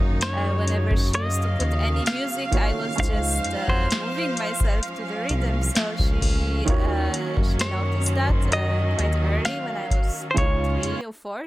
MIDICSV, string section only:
0, 0, Header, 1, 2, 480
1, 0, Start_track
1, 0, Tempo, 923077
1, 1552, Time_signature, 4, 2, 24, 8
1, 5725, End_track
2, 0, Start_track
2, 0, Title_t, "String section"
2, 0, Program_c, 0, 48
2, 0, Note_on_c, 0, 49, 80
2, 0, Note_on_c, 0, 54, 65
2, 0, Note_on_c, 0, 63, 86
2, 582, Note_off_c, 0, 63, 0
2, 593, Note_on_c, 0, 77, 79
2, 1533, Note_off_c, 0, 49, 0
2, 1533, Note_off_c, 0, 54, 0
2, 1550, Note_on_c, 0, 53, 73
2, 1552, Note_on_c, 0, 72, 73
2, 2503, Note_off_c, 0, 72, 0
2, 2515, Note_on_c, 0, 61, 68
2, 3452, Note_off_c, 0, 53, 0
2, 3452, Note_off_c, 0, 77, 0
2, 3475, Note_on_c, 0, 51, 81
2, 3476, Note_on_c, 0, 54, 83
2, 5373, Note_off_c, 0, 61, 0
2, 5374, Note_off_c, 0, 51, 0
2, 5375, Note_off_c, 0, 54, 0
2, 5395, Note_on_c, 0, 49, 80
2, 5395, Note_on_c, 0, 65, 84
2, 5397, Note_on_c, 0, 61, 68
2, 5725, Note_off_c, 0, 49, 0
2, 5725, Note_off_c, 0, 61, 0
2, 5725, Note_off_c, 0, 65, 0
2, 5725, End_track
0, 0, End_of_file